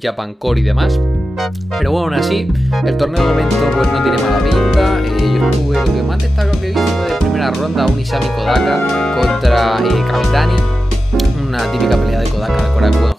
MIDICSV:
0, 0, Header, 1, 7, 480
1, 0, Start_track
1, 0, Key_signature, -5, "minor"
1, 0, Tempo, 336511
1, 680, Time_signature, 4, 2, 24, 8
1, 18714, End_track
2, 0, Start_track
2, 0, Title_t, "Trumpet section"
2, 0, Program_c, 0, 61
2, 1956, Note_on_c, 0, 70, 81
2, 1956, Note_on_c, 0, 72, 69
2, 1957, Note_on_c, 0, 78, 86
2, 1958, Note_on_c, 0, 75, 72
2, 2069, Note_off_c, 0, 70, 0
2, 2069, Note_off_c, 0, 72, 0
2, 2070, Note_off_c, 0, 75, 0
2, 2070, Note_off_c, 0, 78, 0
2, 2433, Note_on_c, 0, 75, 70
2, 2436, Note_on_c, 0, 77, 81
2, 2438, Note_on_c, 0, 70, 74
2, 2439, Note_on_c, 0, 72, 75
2, 2548, Note_off_c, 0, 75, 0
2, 2549, Note_off_c, 0, 77, 0
2, 2550, Note_off_c, 0, 70, 0
2, 2551, Note_off_c, 0, 72, 0
2, 3082, Note_on_c, 0, 75, 56
2, 3084, Note_on_c, 0, 72, 61
2, 3084, Note_on_c, 0, 77, 75
2, 3085, Note_on_c, 0, 70, 59
2, 3291, Note_off_c, 0, 75, 0
2, 3292, Note_off_c, 0, 77, 0
2, 3293, Note_off_c, 0, 70, 0
2, 3293, Note_off_c, 0, 72, 0
2, 3866, Note_on_c, 0, 72, 65
2, 3866, Note_on_c, 0, 75, 64
2, 3866, Note_on_c, 0, 80, 83
2, 3869, Note_on_c, 0, 70, 69
2, 3984, Note_off_c, 0, 72, 0
2, 3984, Note_off_c, 0, 75, 0
2, 3984, Note_off_c, 0, 80, 0
2, 3985, Note_off_c, 0, 70, 0
2, 4511, Note_on_c, 0, 77, 81
2, 4512, Note_on_c, 0, 68, 78
2, 4513, Note_on_c, 0, 70, 72
2, 4513, Note_on_c, 0, 73, 76
2, 5856, Note_off_c, 0, 68, 0
2, 5856, Note_off_c, 0, 77, 0
2, 5857, Note_off_c, 0, 70, 0
2, 5857, Note_off_c, 0, 73, 0
2, 7708, Note_on_c, 0, 77, 85
2, 7711, Note_on_c, 0, 70, 72
2, 7712, Note_on_c, 0, 72, 66
2, 7713, Note_on_c, 0, 66, 71
2, 7825, Note_off_c, 0, 77, 0
2, 7828, Note_off_c, 0, 70, 0
2, 7828, Note_off_c, 0, 72, 0
2, 7829, Note_off_c, 0, 66, 0
2, 8187, Note_on_c, 0, 68, 84
2, 8189, Note_on_c, 0, 70, 74
2, 8189, Note_on_c, 0, 77, 85
2, 8190, Note_on_c, 0, 73, 76
2, 8305, Note_off_c, 0, 68, 0
2, 8306, Note_off_c, 0, 70, 0
2, 8306, Note_off_c, 0, 77, 0
2, 8307, Note_off_c, 0, 73, 0
2, 9623, Note_on_c, 0, 70, 76
2, 9623, Note_on_c, 0, 73, 74
2, 9623, Note_on_c, 0, 77, 97
2, 9625, Note_on_c, 0, 68, 84
2, 10078, Note_off_c, 0, 73, 0
2, 10078, Note_off_c, 0, 77, 0
2, 10079, Note_off_c, 0, 70, 0
2, 10080, Note_off_c, 0, 68, 0
2, 10106, Note_on_c, 0, 75, 79
2, 10108, Note_on_c, 0, 77, 82
2, 10109, Note_on_c, 0, 68, 78
2, 10109, Note_on_c, 0, 71, 73
2, 10225, Note_off_c, 0, 75, 0
2, 10226, Note_off_c, 0, 68, 0
2, 10226, Note_off_c, 0, 71, 0
2, 10226, Note_off_c, 0, 77, 0
2, 11544, Note_on_c, 0, 70, 79
2, 11547, Note_on_c, 0, 71, 72
2, 11548, Note_on_c, 0, 80, 86
2, 11549, Note_on_c, 0, 74, 68
2, 12166, Note_off_c, 0, 70, 0
2, 12168, Note_off_c, 0, 71, 0
2, 12168, Note_off_c, 0, 80, 0
2, 12169, Note_off_c, 0, 74, 0
2, 12200, Note_on_c, 0, 77, 95
2, 12201, Note_on_c, 0, 68, 76
2, 12203, Note_on_c, 0, 73, 70
2, 13541, Note_off_c, 0, 68, 0
2, 13541, Note_off_c, 0, 77, 0
2, 13542, Note_off_c, 0, 73, 0
2, 14443, Note_on_c, 0, 69, 76
2, 14445, Note_on_c, 0, 71, 70
2, 14447, Note_on_c, 0, 73, 68
2, 14447, Note_on_c, 0, 75, 84
2, 14555, Note_off_c, 0, 69, 0
2, 14556, Note_off_c, 0, 71, 0
2, 14558, Note_off_c, 0, 73, 0
2, 14558, Note_off_c, 0, 75, 0
2, 16531, Note_on_c, 0, 68, 69
2, 16531, Note_on_c, 0, 70, 61
2, 16532, Note_on_c, 0, 73, 69
2, 16532, Note_on_c, 0, 77, 77
2, 17254, Note_off_c, 0, 68, 0
2, 17255, Note_off_c, 0, 70, 0
2, 17255, Note_off_c, 0, 73, 0
2, 17255, Note_off_c, 0, 77, 0
2, 17786, Note_on_c, 0, 68, 75
2, 17787, Note_on_c, 0, 71, 73
2, 17789, Note_on_c, 0, 73, 69
2, 17790, Note_on_c, 0, 76, 87
2, 18405, Note_off_c, 0, 68, 0
2, 18405, Note_off_c, 0, 71, 0
2, 18406, Note_off_c, 0, 73, 0
2, 18407, Note_off_c, 0, 76, 0
2, 18441, Note_on_c, 0, 76, 84
2, 18442, Note_on_c, 0, 68, 74
2, 18442, Note_on_c, 0, 71, 64
2, 18442, Note_on_c, 0, 73, 61
2, 18714, Note_off_c, 0, 68, 0
2, 18714, Note_off_c, 0, 71, 0
2, 18714, Note_off_c, 0, 73, 0
2, 18714, Note_off_c, 0, 76, 0
2, 18714, End_track
3, 0, Start_track
3, 0, Title_t, "Saxophone section"
3, 0, Program_c, 1, 65
3, 4543, Note_on_c, 1, 58, 67
3, 4547, Note_on_c, 1, 68, 83
3, 4550, Note_on_c, 1, 61, 68
3, 4554, Note_on_c, 1, 53, 66
3, 4822, Note_off_c, 1, 58, 0
3, 4824, Note_off_c, 1, 68, 0
3, 4826, Note_off_c, 1, 61, 0
3, 4828, Note_off_c, 1, 53, 0
3, 4852, Note_on_c, 1, 56, 67
3, 4859, Note_on_c, 1, 61, 59
3, 4859, Note_on_c, 1, 65, 59
3, 4862, Note_on_c, 1, 70, 74
3, 5000, Note_off_c, 1, 65, 0
3, 5013, Note_off_c, 1, 56, 0
3, 5014, Note_on_c, 1, 73, 79
3, 5017, Note_off_c, 1, 61, 0
3, 5017, Note_on_c, 1, 65, 72
3, 5018, Note_off_c, 1, 70, 0
3, 5018, Note_on_c, 1, 58, 81
3, 5020, Note_on_c, 1, 68, 75
3, 5303, Note_off_c, 1, 68, 0
3, 5319, Note_off_c, 1, 73, 0
3, 5320, Note_off_c, 1, 58, 0
3, 5320, Note_off_c, 1, 65, 0
3, 5320, Note_on_c, 1, 68, 85
3, 5321, Note_on_c, 1, 70, 77
3, 5332, Note_on_c, 1, 61, 81
3, 5332, Note_on_c, 1, 77, 91
3, 5967, Note_off_c, 1, 68, 0
3, 5968, Note_off_c, 1, 70, 0
3, 5973, Note_off_c, 1, 61, 0
3, 5974, Note_off_c, 1, 77, 0
3, 5987, Note_on_c, 1, 65, 72
3, 5991, Note_on_c, 1, 60, 73
3, 5992, Note_on_c, 1, 75, 82
3, 5999, Note_on_c, 1, 68, 71
3, 6268, Note_off_c, 1, 68, 0
3, 6277, Note_off_c, 1, 65, 0
3, 6285, Note_on_c, 1, 68, 70
3, 6286, Note_on_c, 1, 73, 82
3, 6287, Note_off_c, 1, 60, 0
3, 6288, Note_off_c, 1, 75, 0
3, 6289, Note_on_c, 1, 58, 65
3, 6294, Note_on_c, 1, 65, 68
3, 6448, Note_off_c, 1, 58, 0
3, 6450, Note_off_c, 1, 68, 0
3, 6451, Note_off_c, 1, 73, 0
3, 6455, Note_off_c, 1, 65, 0
3, 6460, Note_on_c, 1, 63, 71
3, 6465, Note_on_c, 1, 58, 68
3, 6466, Note_on_c, 1, 66, 69
3, 6467, Note_on_c, 1, 72, 80
3, 6741, Note_off_c, 1, 63, 0
3, 6744, Note_off_c, 1, 58, 0
3, 6744, Note_off_c, 1, 66, 0
3, 6744, Note_off_c, 1, 72, 0
3, 6776, Note_on_c, 1, 54, 68
3, 6779, Note_on_c, 1, 63, 69
3, 6783, Note_on_c, 1, 60, 69
3, 6784, Note_on_c, 1, 70, 75
3, 7212, Note_off_c, 1, 54, 0
3, 7214, Note_off_c, 1, 63, 0
3, 7216, Note_off_c, 1, 60, 0
3, 7217, Note_off_c, 1, 70, 0
3, 7259, Note_on_c, 1, 60, 61
3, 7261, Note_on_c, 1, 68, 70
3, 7263, Note_on_c, 1, 54, 58
3, 7263, Note_on_c, 1, 63, 61
3, 7897, Note_off_c, 1, 60, 0
3, 7899, Note_off_c, 1, 63, 0
3, 7899, Note_off_c, 1, 68, 0
3, 7900, Note_off_c, 1, 54, 0
3, 12070, Note_on_c, 1, 61, 80
3, 12073, Note_on_c, 1, 77, 75
3, 12074, Note_on_c, 1, 70, 73
3, 12078, Note_on_c, 1, 78, 93
3, 12501, Note_off_c, 1, 61, 0
3, 12502, Note_off_c, 1, 77, 0
3, 12503, Note_off_c, 1, 70, 0
3, 12505, Note_off_c, 1, 78, 0
3, 12550, Note_on_c, 1, 61, 73
3, 12556, Note_on_c, 1, 77, 83
3, 12558, Note_on_c, 1, 66, 75
3, 12565, Note_on_c, 1, 70, 72
3, 12704, Note_off_c, 1, 61, 0
3, 12707, Note_off_c, 1, 77, 0
3, 12708, Note_off_c, 1, 66, 0
3, 12711, Note_off_c, 1, 70, 0
3, 12729, Note_on_c, 1, 66, 75
3, 12735, Note_on_c, 1, 70, 73
3, 12742, Note_on_c, 1, 61, 74
3, 12744, Note_on_c, 1, 75, 79
3, 12997, Note_off_c, 1, 66, 0
3, 13000, Note_off_c, 1, 70, 0
3, 13004, Note_off_c, 1, 61, 0
3, 13005, Note_off_c, 1, 75, 0
3, 13056, Note_on_c, 1, 61, 69
3, 13058, Note_on_c, 1, 77, 82
3, 13064, Note_on_c, 1, 66, 74
3, 13065, Note_on_c, 1, 70, 70
3, 13197, Note_off_c, 1, 61, 0
3, 13198, Note_off_c, 1, 77, 0
3, 13200, Note_off_c, 1, 66, 0
3, 13201, Note_off_c, 1, 70, 0
3, 13224, Note_on_c, 1, 61, 72
3, 13224, Note_on_c, 1, 72, 75
3, 13229, Note_on_c, 1, 56, 59
3, 13234, Note_on_c, 1, 65, 64
3, 13350, Note_off_c, 1, 61, 0
3, 13350, Note_off_c, 1, 72, 0
3, 13354, Note_off_c, 1, 56, 0
3, 13358, Note_off_c, 1, 65, 0
3, 13537, Note_on_c, 1, 65, 75
3, 13540, Note_on_c, 1, 73, 83
3, 13545, Note_on_c, 1, 58, 72
3, 13545, Note_on_c, 1, 66, 70
3, 13955, Note_off_c, 1, 65, 0
3, 13956, Note_off_c, 1, 73, 0
3, 13959, Note_off_c, 1, 58, 0
3, 13959, Note_off_c, 1, 66, 0
3, 14006, Note_on_c, 1, 61, 63
3, 14008, Note_on_c, 1, 70, 71
3, 14011, Note_on_c, 1, 75, 77
3, 14014, Note_on_c, 1, 66, 61
3, 14151, Note_off_c, 1, 61, 0
3, 14152, Note_off_c, 1, 70, 0
3, 14153, Note_off_c, 1, 75, 0
3, 14155, Note_off_c, 1, 66, 0
3, 14176, Note_on_c, 1, 71, 77
3, 14183, Note_on_c, 1, 57, 60
3, 14185, Note_on_c, 1, 63, 58
3, 14188, Note_on_c, 1, 66, 65
3, 15590, Note_off_c, 1, 71, 0
3, 15594, Note_off_c, 1, 57, 0
3, 15595, Note_off_c, 1, 63, 0
3, 15596, Note_off_c, 1, 66, 0
3, 18714, End_track
4, 0, Start_track
4, 0, Title_t, "Grand piano"
4, 0, Program_c, 2, 0
4, 1143, Note_on_c, 2, 63, 47
4, 1155, Note_on_c, 2, 66, 41
4, 1162, Note_on_c, 2, 70, 40
4, 1170, Note_on_c, 2, 72, 51
4, 1880, Note_off_c, 2, 63, 0
4, 1886, Note_off_c, 2, 66, 0
4, 1889, Note_off_c, 2, 70, 0
4, 1894, Note_off_c, 2, 72, 0
4, 3071, Note_on_c, 2, 63, 54
4, 3074, Note_on_c, 2, 65, 51
4, 3082, Note_on_c, 2, 70, 46
4, 3096, Note_on_c, 2, 72, 58
4, 3355, Note_off_c, 2, 63, 0
4, 3357, Note_off_c, 2, 65, 0
4, 3361, Note_off_c, 2, 70, 0
4, 3368, Note_off_c, 2, 72, 0
4, 4026, Note_on_c, 2, 63, 47
4, 4037, Note_on_c, 2, 65, 39
4, 4044, Note_on_c, 2, 70, 42
4, 4052, Note_on_c, 2, 75, 46
4, 4313, Note_off_c, 2, 63, 0
4, 4319, Note_off_c, 2, 65, 0
4, 4322, Note_off_c, 2, 70, 0
4, 4326, Note_off_c, 2, 75, 0
4, 5781, Note_on_c, 2, 61, 53
4, 5786, Note_on_c, 2, 65, 50
4, 5799, Note_on_c, 2, 68, 52
4, 5807, Note_on_c, 2, 72, 59
4, 6404, Note_off_c, 2, 61, 0
4, 6407, Note_off_c, 2, 65, 0
4, 6413, Note_off_c, 2, 68, 0
4, 6417, Note_off_c, 2, 72, 0
4, 6425, Note_on_c, 2, 60, 47
4, 6433, Note_on_c, 2, 65, 40
4, 6445, Note_on_c, 2, 66, 45
4, 6449, Note_on_c, 2, 70, 50
4, 6714, Note_off_c, 2, 60, 0
4, 6717, Note_off_c, 2, 65, 0
4, 6723, Note_off_c, 2, 66, 0
4, 6725, Note_off_c, 2, 70, 0
4, 7705, Note_on_c, 2, 60, 52
4, 7714, Note_on_c, 2, 65, 45
4, 7716, Note_on_c, 2, 66, 51
4, 7730, Note_on_c, 2, 70, 59
4, 7863, Note_off_c, 2, 60, 0
4, 7868, Note_off_c, 2, 65, 0
4, 7869, Note_off_c, 2, 66, 0
4, 7876, Note_off_c, 2, 70, 0
4, 8356, Note_on_c, 2, 58, 44
4, 8365, Note_on_c, 2, 63, 38
4, 8371, Note_on_c, 2, 65, 43
4, 8380, Note_on_c, 2, 68, 48
4, 8640, Note_off_c, 2, 58, 0
4, 8644, Note_off_c, 2, 63, 0
4, 8647, Note_off_c, 2, 65, 0
4, 8652, Note_off_c, 2, 68, 0
4, 9621, Note_on_c, 2, 58, 54
4, 9627, Note_on_c, 2, 63, 54
4, 9633, Note_on_c, 2, 65, 50
4, 9638, Note_on_c, 2, 68, 64
4, 9781, Note_off_c, 2, 58, 0
4, 9785, Note_off_c, 2, 63, 0
4, 9788, Note_off_c, 2, 65, 0
4, 9790, Note_off_c, 2, 68, 0
4, 10274, Note_on_c, 2, 56, 54
4, 10279, Note_on_c, 2, 59, 45
4, 10285, Note_on_c, 2, 63, 53
4, 10296, Note_on_c, 2, 67, 56
4, 11008, Note_off_c, 2, 56, 0
4, 11010, Note_off_c, 2, 59, 0
4, 11014, Note_off_c, 2, 63, 0
4, 11019, Note_off_c, 2, 67, 0
4, 11052, Note_on_c, 2, 56, 50
4, 11061, Note_on_c, 2, 59, 45
4, 11072, Note_on_c, 2, 62, 44
4, 11080, Note_on_c, 2, 68, 52
4, 11217, Note_off_c, 2, 56, 0
4, 11222, Note_off_c, 2, 59, 0
4, 11227, Note_off_c, 2, 62, 0
4, 11231, Note_off_c, 2, 68, 0
4, 12200, Note_on_c, 2, 54, 44
4, 12204, Note_on_c, 2, 56, 42
4, 12212, Note_on_c, 2, 61, 42
4, 12220, Note_on_c, 2, 65, 47
4, 12931, Note_off_c, 2, 54, 0
4, 12933, Note_off_c, 2, 56, 0
4, 12937, Note_off_c, 2, 61, 0
4, 12941, Note_off_c, 2, 65, 0
4, 13951, Note_on_c, 2, 54, 55
4, 13958, Note_on_c, 2, 57, 46
4, 13968, Note_on_c, 2, 61, 44
4, 13974, Note_on_c, 2, 66, 61
4, 14107, Note_off_c, 2, 54, 0
4, 14110, Note_off_c, 2, 57, 0
4, 14115, Note_off_c, 2, 61, 0
4, 14118, Note_off_c, 2, 66, 0
4, 15869, Note_on_c, 2, 56, 48
4, 15875, Note_on_c, 2, 60, 50
4, 15883, Note_on_c, 2, 61, 51
4, 15894, Note_on_c, 2, 65, 56
4, 16025, Note_off_c, 2, 56, 0
4, 16028, Note_off_c, 2, 60, 0
4, 16032, Note_off_c, 2, 61, 0
4, 16037, Note_off_c, 2, 65, 0
4, 16824, Note_on_c, 2, 56, 59
4, 16832, Note_on_c, 2, 72, 50
4, 16841, Note_on_c, 2, 61, 50
4, 16847, Note_on_c, 2, 65, 58
4, 17444, Note_off_c, 2, 56, 0
4, 17448, Note_off_c, 2, 72, 0
4, 17453, Note_off_c, 2, 61, 0
4, 17456, Note_off_c, 2, 65, 0
4, 18259, Note_on_c, 2, 56, 57
4, 18270, Note_on_c, 2, 59, 46
4, 18278, Note_on_c, 2, 63, 49
4, 18283, Note_on_c, 2, 64, 59
4, 18418, Note_off_c, 2, 56, 0
4, 18424, Note_off_c, 2, 59, 0
4, 18428, Note_off_c, 2, 63, 0
4, 18431, Note_off_c, 2, 64, 0
4, 18714, End_track
5, 0, Start_track
5, 0, Title_t, "Upright bass"
5, 0, Program_c, 3, 32
5, 668, Note_on_c, 3, 36, 75
5, 1586, Note_off_c, 3, 36, 0
5, 1632, Note_on_c, 3, 42, 64
5, 2549, Note_off_c, 3, 42, 0
5, 2596, Note_on_c, 3, 41, 76
5, 3511, Note_off_c, 3, 41, 0
5, 3552, Note_on_c, 3, 36, 75
5, 4292, Note_off_c, 3, 36, 0
5, 4514, Note_on_c, 3, 34, 75
5, 5431, Note_off_c, 3, 34, 0
5, 5479, Note_on_c, 3, 29, 71
5, 6077, Note_off_c, 3, 29, 0
5, 6118, Note_on_c, 3, 32, 59
5, 6270, Note_off_c, 3, 32, 0
5, 6288, Note_on_c, 3, 30, 53
5, 6435, Note_off_c, 3, 30, 0
5, 6442, Note_on_c, 3, 32, 75
5, 7356, Note_off_c, 3, 32, 0
5, 7399, Note_on_c, 3, 36, 76
5, 8314, Note_off_c, 3, 36, 0
5, 8359, Note_on_c, 3, 37, 87
5, 9275, Note_off_c, 3, 37, 0
5, 9314, Note_on_c, 3, 41, 77
5, 10054, Note_off_c, 3, 41, 0
5, 10282, Note_on_c, 3, 41, 75
5, 11196, Note_off_c, 3, 41, 0
5, 11241, Note_on_c, 3, 34, 75
5, 12156, Note_off_c, 3, 34, 0
5, 12201, Note_on_c, 3, 39, 79
5, 13116, Note_off_c, 3, 39, 0
5, 13166, Note_on_c, 3, 34, 67
5, 14078, Note_off_c, 3, 34, 0
5, 14125, Note_on_c, 3, 35, 80
5, 14572, Note_off_c, 3, 35, 0
5, 14601, Note_on_c, 3, 33, 72
5, 15049, Note_off_c, 3, 33, 0
5, 15091, Note_on_c, 3, 30, 78
5, 16000, Note_off_c, 3, 30, 0
5, 16045, Note_on_c, 3, 34, 78
5, 16956, Note_off_c, 3, 34, 0
5, 17007, Note_on_c, 3, 29, 78
5, 17600, Note_off_c, 3, 29, 0
5, 17645, Note_on_c, 3, 34, 60
5, 17793, Note_off_c, 3, 34, 0
5, 17805, Note_on_c, 3, 36, 62
5, 17949, Note_off_c, 3, 36, 0
5, 17958, Note_on_c, 3, 37, 77
5, 18714, Note_off_c, 3, 37, 0
5, 18714, End_track
6, 0, Start_track
6, 0, Title_t, "Muted upright bass strokes"
6, 4347, Note_on_c, 9, 29, 32
6, 4490, Note_off_c, 9, 29, 0
6, 10103, Note_on_c, 9, 29, 35
6, 10246, Note_off_c, 9, 29, 0
6, 18714, End_track
7, 0, Start_track
7, 0, Title_t, "Drums"
7, 4513, Note_on_c, 9, 51, 55
7, 4517, Note_on_c, 9, 36, 31
7, 4655, Note_off_c, 9, 51, 0
7, 4660, Note_off_c, 9, 36, 0
7, 4999, Note_on_c, 9, 44, 52
7, 4999, Note_on_c, 9, 51, 59
7, 5003, Note_on_c, 9, 38, 34
7, 5142, Note_off_c, 9, 44, 0
7, 5142, Note_off_c, 9, 51, 0
7, 5146, Note_off_c, 9, 38, 0
7, 5307, Note_on_c, 9, 51, 37
7, 5449, Note_off_c, 9, 51, 0
7, 5474, Note_on_c, 9, 51, 49
7, 5480, Note_on_c, 9, 36, 33
7, 5616, Note_off_c, 9, 51, 0
7, 5622, Note_off_c, 9, 36, 0
7, 5959, Note_on_c, 9, 44, 49
7, 5959, Note_on_c, 9, 51, 66
7, 5963, Note_on_c, 9, 37, 59
7, 6102, Note_off_c, 9, 44, 0
7, 6102, Note_off_c, 9, 51, 0
7, 6106, Note_off_c, 9, 37, 0
7, 6272, Note_on_c, 9, 51, 37
7, 6414, Note_off_c, 9, 51, 0
7, 6439, Note_on_c, 9, 51, 55
7, 6442, Note_on_c, 9, 36, 29
7, 6582, Note_off_c, 9, 51, 0
7, 6585, Note_off_c, 9, 36, 0
7, 6751, Note_on_c, 9, 51, 70
7, 6753, Note_on_c, 9, 36, 71
7, 6894, Note_off_c, 9, 51, 0
7, 6896, Note_off_c, 9, 36, 0
7, 6921, Note_on_c, 9, 44, 47
7, 7064, Note_off_c, 9, 44, 0
7, 7230, Note_on_c, 9, 51, 39
7, 7372, Note_off_c, 9, 51, 0
7, 7399, Note_on_c, 9, 51, 58
7, 7403, Note_on_c, 9, 36, 28
7, 7542, Note_off_c, 9, 51, 0
7, 7545, Note_off_c, 9, 36, 0
7, 7879, Note_on_c, 9, 44, 60
7, 7879, Note_on_c, 9, 51, 67
7, 7883, Note_on_c, 9, 37, 63
7, 8022, Note_off_c, 9, 44, 0
7, 8022, Note_off_c, 9, 51, 0
7, 8026, Note_off_c, 9, 37, 0
7, 8193, Note_on_c, 9, 51, 38
7, 8335, Note_off_c, 9, 51, 0
7, 8359, Note_on_c, 9, 51, 51
7, 8362, Note_on_c, 9, 36, 31
7, 8502, Note_off_c, 9, 51, 0
7, 8505, Note_off_c, 9, 36, 0
7, 8838, Note_on_c, 9, 44, 52
7, 8838, Note_on_c, 9, 51, 63
7, 8981, Note_off_c, 9, 44, 0
7, 8981, Note_off_c, 9, 51, 0
7, 9142, Note_on_c, 9, 51, 41
7, 9285, Note_off_c, 9, 51, 0
7, 9317, Note_on_c, 9, 51, 51
7, 9318, Note_on_c, 9, 36, 28
7, 9460, Note_off_c, 9, 51, 0
7, 9461, Note_off_c, 9, 36, 0
7, 9795, Note_on_c, 9, 44, 62
7, 9795, Note_on_c, 9, 51, 65
7, 9799, Note_on_c, 9, 37, 61
7, 9938, Note_off_c, 9, 44, 0
7, 9938, Note_off_c, 9, 51, 0
7, 9942, Note_off_c, 9, 37, 0
7, 10108, Note_on_c, 9, 51, 41
7, 10250, Note_off_c, 9, 51, 0
7, 10280, Note_on_c, 9, 36, 29
7, 10281, Note_on_c, 9, 51, 53
7, 10422, Note_off_c, 9, 36, 0
7, 10424, Note_off_c, 9, 51, 0
7, 10759, Note_on_c, 9, 44, 51
7, 10759, Note_on_c, 9, 51, 63
7, 10902, Note_off_c, 9, 44, 0
7, 10902, Note_off_c, 9, 51, 0
7, 11234, Note_on_c, 9, 51, 55
7, 11240, Note_on_c, 9, 36, 31
7, 11377, Note_off_c, 9, 51, 0
7, 11382, Note_off_c, 9, 36, 0
7, 11718, Note_on_c, 9, 44, 47
7, 11718, Note_on_c, 9, 51, 60
7, 11722, Note_on_c, 9, 37, 62
7, 11860, Note_off_c, 9, 44, 0
7, 11860, Note_off_c, 9, 51, 0
7, 11865, Note_off_c, 9, 37, 0
7, 12201, Note_on_c, 9, 51, 59
7, 12203, Note_on_c, 9, 36, 31
7, 12343, Note_off_c, 9, 51, 0
7, 12345, Note_off_c, 9, 36, 0
7, 12680, Note_on_c, 9, 44, 48
7, 12680, Note_on_c, 9, 51, 62
7, 12822, Note_off_c, 9, 44, 0
7, 12822, Note_off_c, 9, 51, 0
7, 13163, Note_on_c, 9, 51, 58
7, 13166, Note_on_c, 9, 36, 31
7, 13305, Note_off_c, 9, 51, 0
7, 13309, Note_off_c, 9, 36, 0
7, 13476, Note_on_c, 9, 51, 66
7, 13478, Note_on_c, 9, 36, 75
7, 13619, Note_off_c, 9, 51, 0
7, 13621, Note_off_c, 9, 36, 0
7, 13642, Note_on_c, 9, 44, 52
7, 13785, Note_off_c, 9, 44, 0
7, 13951, Note_on_c, 9, 51, 40
7, 14094, Note_off_c, 9, 51, 0
7, 14120, Note_on_c, 9, 51, 58
7, 14126, Note_on_c, 9, 36, 31
7, 14263, Note_off_c, 9, 51, 0
7, 14269, Note_off_c, 9, 36, 0
7, 14602, Note_on_c, 9, 44, 58
7, 14602, Note_on_c, 9, 51, 64
7, 14745, Note_off_c, 9, 44, 0
7, 14745, Note_off_c, 9, 51, 0
7, 15088, Note_on_c, 9, 51, 64
7, 15089, Note_on_c, 9, 36, 30
7, 15231, Note_off_c, 9, 51, 0
7, 15232, Note_off_c, 9, 36, 0
7, 15564, Note_on_c, 9, 44, 58
7, 15564, Note_on_c, 9, 51, 73
7, 15569, Note_on_c, 9, 37, 59
7, 15707, Note_off_c, 9, 44, 0
7, 15707, Note_off_c, 9, 51, 0
7, 15711, Note_off_c, 9, 37, 0
7, 16046, Note_on_c, 9, 51, 54
7, 16048, Note_on_c, 9, 36, 31
7, 16188, Note_off_c, 9, 51, 0
7, 16191, Note_off_c, 9, 36, 0
7, 16528, Note_on_c, 9, 44, 56
7, 16528, Note_on_c, 9, 51, 62
7, 16671, Note_off_c, 9, 44, 0
7, 16671, Note_off_c, 9, 51, 0
7, 16833, Note_on_c, 9, 51, 45
7, 16976, Note_off_c, 9, 51, 0
7, 17003, Note_on_c, 9, 51, 54
7, 17004, Note_on_c, 9, 36, 28
7, 17146, Note_off_c, 9, 36, 0
7, 17146, Note_off_c, 9, 51, 0
7, 17477, Note_on_c, 9, 44, 51
7, 17477, Note_on_c, 9, 51, 68
7, 17481, Note_on_c, 9, 37, 63
7, 17619, Note_off_c, 9, 44, 0
7, 17619, Note_off_c, 9, 51, 0
7, 17624, Note_off_c, 9, 37, 0
7, 17956, Note_on_c, 9, 51, 55
7, 17959, Note_on_c, 9, 36, 28
7, 18099, Note_off_c, 9, 51, 0
7, 18102, Note_off_c, 9, 36, 0
7, 18438, Note_on_c, 9, 44, 45
7, 18438, Note_on_c, 9, 51, 62
7, 18580, Note_off_c, 9, 44, 0
7, 18580, Note_off_c, 9, 51, 0
7, 18714, End_track
0, 0, End_of_file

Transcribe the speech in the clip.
Japan Core y demás. Pero bueno, aún así, el torneo de momento pues no tiene mala pinta. Eh, yo estuve, lo que más destacado que vi fue de primera ronda un Isami Kodaka contra eh, Kamitani. Una típica pelea de Kodaka en el Korakuen